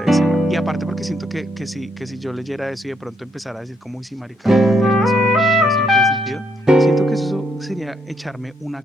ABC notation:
X:1
M:4/4
L:1/16
Q:"Swing" 1/4=54
K:G
V:1 name="Muted trumpet"
z16 | z G B e d g z8 z2 |]
V:2 name="Hollow-body jazz guitar"
[G,,E,B,D]16 | [A,,G,CE]8 [D,CF^A]8 |]